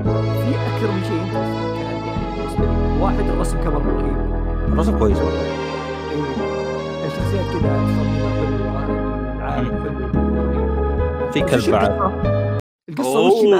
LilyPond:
<<
  \new Staff \with { instrumentName = "String section" } { \time 6/8 \key cis \minor \tempo 4. = 48 << { cis''8 b'8 a'8 b'8 a'8 gis'8 | gis'4. r4. | cis''8 bis'8 ais'8 bis'8 cis''8 ais'8 | bis'4. r4. |
r2. | } \\ { <e' gis'>4. r4. | <b d'>4. r4. | <g' ais'>4. r4. | <dis' gis'>4. r4. |
r2. | } >> }
  \new Staff \with { instrumentName = "Grand piano" } { \time 6/8 \key cis \minor <a e' gis' bis' cis''>4. <a e' cis'' gis''>4. | <gis d' e' b'>4. <g gis d' e' fis'>4. | <g cis' dis' gis' ais'>4. <g cis' dis' g'>4. | <gis bis dis' bis'>4. <gis bis dis' bis'>4. |
gis'16 b'16 a'16 gis'16 b'16 b'16 cis''8 e''8 d''8 | }
  \new Staff \with { instrumentName = "Grand piano" } { \clef bass \time 6/8 \key cis \minor a,4. r4. | e4. r4. | dis4. r4. | gis,4. r4. |
<e b dis'>8 r2 r8 | }
  \new Staff \with { instrumentName = "French horn section" } { \time 6/8 \key cis \minor r2. | r2. | r2. | r2. |
<cis b gis'>2. | }
  \new Staff \with { instrumentName = "Tonewheel organ" } { \time 6/8 \key cis \minor <e a cis' e'>2. | <e b d' gis'>2. | <dis ais cis' g'>2. | <dis gis bis gis'>2. |
<cis gis b gis'>2. | }
  \new Staff \with { instrumentName = "Upright bass" } { \clef bass \time 6/8 \key cis \minor a,,2~ a,,8 fis,,8 | e,,2~ e,,8 cis,8 | dis,2~ dis,8 g,,8 | gis,,2~ gis,,8 bis,,8 |
cis,4 dis,8 e,4 gis,,8 | }
>>